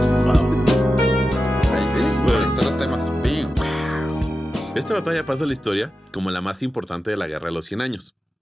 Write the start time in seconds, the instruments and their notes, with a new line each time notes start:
Already playing: fingered electric bass G#1, grand piano G#2 G#3 B3 D#4 F#4 B4, tonewheel organ D#3 G#3 B3 F#4
0.02 closed hi-hat
0.35 kick, closed hi-hat
0.64 fingered electric bass C2, tonewheel organ C3 G#3 F#4, grand piano G#3, snare, closed hi-hat
0.68 grand piano C3 C4 D#4 F#4 C5
0.98 horn section A#4, closed hi-hat
1.31 fingered electric bass C2, horn section B3 E4 G#4, closed hi-hat
1.62 fingered electric bass C#2, grand piano C#3 G#3 B3 C#4 E4, tonewheel organ E3 B3 C#4 G#4, kick, closed hi-hat
1.66 grand piano A#4
1.72 grand piano B4
1.96 closed hi-hat
2.28 horn section G#4, kick, closed hi-hat
2.60 fingered electric bass E2, grand piano G#3 B3 C#4 D#4 B4, horn section G#3 B3 E4, snare, closed hi-hat
2.68 grand piano E4
2.92 closed hi-hat
3.25 fingered electric bass D2, kick, closed hi-hat
3.55 fingered electric bass D#2, tonewheel organ D#3 A#3 C#4 G5, grand piano D#3 G3 A#3 C#4 D#4, kick, closed hi-hat
3.59 grand piano A#4
3.90 closed hi-hat
4.22 kick, closed hi-hat
4.53 fingered electric bass G2, grand piano D#3 A#3 C#4 D#4 E4, snare, closed hi-hat
4.62 grand piano G5
4.85 horn section G#4, closed hi-hat
5.17 fingered electric bass G1, horn section G4, closed hi-hat
5.48 fingered electric bass G#1, tonewheel organ D#3 G#3 A#3 F#4, grand piano G#3 B3, horn section D#4 G#4, kick, closed hi-hat
5.52 grand piano G#2 D#4 F#4 A#4, horn section B3, tonewheel organ B3
5.58 grand piano B4
5.82 closed hi-hat
6.15 kick, closed hi-hat
6.47 fingered electric bass B1, grand piano G#3 B3 D#4 F#4 B4, snare
6.78 tonewheel organ F#5, snare
6.95 mid tom
7.09 fingered electric bass G1, tonewheel organ G#5, floor tom
7.28 floor tom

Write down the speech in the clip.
Wow. Maldita sea. Ahí vi, Bueno. conecté los temas. Bing. Esta batalla pasa a la historia como la más importante de la Guerra de los 100 años.